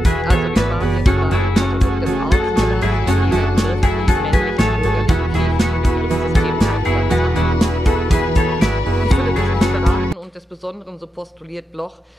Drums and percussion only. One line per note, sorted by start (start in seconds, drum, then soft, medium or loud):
0.05 kick medium
0.05 closed hi-hat loud
0.30 kick medium
0.30 closed hi-hat medium
0.56 snare loud
0.56 closed hi-hat medium
0.80 open hi-hat medium
1.06 kick loud
1.06 closed hi-hat medium
1.31 closed hi-hat medium
1.56 snare loud
1.56 closed hi-hat loud
1.81 kick medium
1.81 closed hi-hat medium
2.06 closed hi-hat medium
2.31 kick medium
2.31 closed hi-hat medium
2.57 snare loud
2.57 closed hi-hat medium
2.82 closed hi-hat medium
3.07 closed hi-hat medium
3.32 closed hi-hat medium
3.58 snare loud
3.58 closed hi-hat loud
3.83 kick medium
3.83 closed hi-hat medium
4.08 kick medium
4.08 closed hi-hat medium
4.33 kick medium
4.33 closed hi-hat medium
4.59 snare loud
4.59 closed hi-hat medium
4.83 closed hi-hat medium
5.09 kick loud
5.09 closed hi-hat medium
5.34 closed hi-hat medium
5.59 snare loud
5.59 closed hi-hat loud
5.85 kick medium
5.85 closed hi-hat medium
6.11 closed hi-hat medium
6.35 kick medium
6.35 closed hi-hat medium
6.60 snare loud
6.60 closed hi-hat medium
6.85 closed hi-hat medium
7.11 closed hi-hat medium
7.36 closed hi-hat medium
7.61 snare loud
7.61 closed hi-hat loud
7.86 kick medium
7.86 closed hi-hat medium
8.11 kick loud
8.11 closed hi-hat medium
8.35 kick medium
8.35 closed hi-hat medium
8.61 snare loud
8.61 closed hi-hat medium
8.86 open hi-hat medium
9.11 kick loud
9.11 closed hi-hat medium
9.36 closed hi-hat medium
9.61 snare loud
9.61 closed hi-hat loud
9.86 kick medium
9.86 closed hi-hat medium